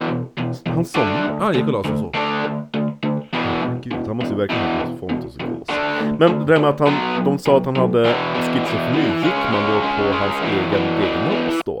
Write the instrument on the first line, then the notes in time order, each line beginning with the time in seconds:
overdriven electric guitar
0.07 E2 B2
0.37 E2 B2
0.66 E2 B2
0.95 D3 A3 D4
1.24 D3 A3
1.54 D3 A3
1.84 D3 A3
2.14 D3 A3 D4
2.44 D3 A3
2.74 D3 A3
3.03 D3 A3
3.33 E2 B2 E3
3.62 E2 B2
3.91 E2 B2
4.21 E2 B2
4.50 E2 B2 E3
4.80 E2 B2
5.10 E2 B2
5.40 E2 B2
5.69 D3 A3 D4
5.99 D3 A3
6.28 D3 A3
6.56 D3 A3
6.86 B2 F#3 B3
7.16 B2 F#3
7.46 B2 F#3
7.75 B2 F#3
8.04 E2 B2 E3
8.34 E2 B2 E3
8.65 E2 B2 E3
8.94 E2 B2 E3
9.23 C#3 G#3 C#4
9.52 C#3 G#3 C#4
9.83 C#3 G#3 C#4
10.12 C#3 G#3 C#4
10.42 E2 B2 E3
10.72 E2 B2 E3
11.01 E2 B2 E3
11.30 E2 B2 E3